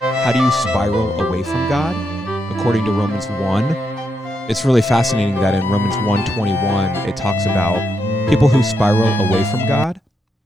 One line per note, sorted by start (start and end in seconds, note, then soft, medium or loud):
0.00 0.68 C3 medium
0.00 0.13 C5 medium
0.00 0.66 E5 medium
0.00 0.68 G5 medium
0.13 0.41 E5 medium
0.39 0.66 D5 medium
0.66 1.44 E2 soft
0.66 1.44 C5 soft
0.66 0.74 E5 medium
0.66 1.45 C6 medium
0.93 1.01 B4 medium
1.19 1.27 G4 medium
1.45 2.25 F2 soft
1.45 1.74 E4 medium
1.45 2.25 D5 soft
1.45 2.28 A5 medium
1.72 2.26 D4 medium
2.26 3.11 G2 soft
2.26 2.35 G4 medium
2.26 3.13 D5 soft
2.26 3.10 B5 soft
2.54 2.81 E4 medium
2.81 3.12 D4 medium
3.09 4.59 C3 soft
3.09 4.52 C4 medium
3.09 3.90 E5 soft
3.09 4.57 C6 soft
3.96 4.04 G5 soft
4.24 4.52 F5 soft
4.52 4.80 E5 soft
4.80 5.49 C3 medium
4.80 5.31 E5 medium
5.08 5.16 G4 soft
5.08 5.16 C5 soft
5.35 5.43 G4 soft
5.35 5.44 C5 soft
5.35 5.63 G5 medium
5.62 6.29 B2 medium
5.62 6.18 B5 medium
5.90 5.98 F4 soft
5.90 5.98 G4 medium
6.16 6.25 F4 soft
6.16 6.24 G4 soft
6.16 6.42 A5 medium
6.42 7.09 C3 medium
6.42 6.94 G5 medium
6.69 6.77 E4 soft
6.69 6.77 G4 soft
6.94 7.03 E4 medium
6.94 7.03 G4 medium
6.94 7.02 F5 medium
7.20 7.88 G2 medium
7.20 7.99 E5 medium
7.47 7.56 E4 soft
7.47 7.55 G4 medium
7.74 7.82 E4 medium
7.74 7.82 G4 medium
8.00 8.67 A2 medium
8.00 8.53 C5 medium
8.27 8.35 E4 medium
8.27 8.35 A4 soft
8.52 8.61 E4 medium
8.52 8.61 A4 medium
8.52 8.78 E5 medium
8.79 9.46 G#2 medium
8.79 9.34 G#5 medium
9.06 9.14 E4 medium
9.06 9.14 D5 medium
9.33 9.41 E4 medium
9.33 9.41 D5 medium
9.33 9.61 F5 medium
9.59 9.84 A2 medium
9.59 9.84 E5 medium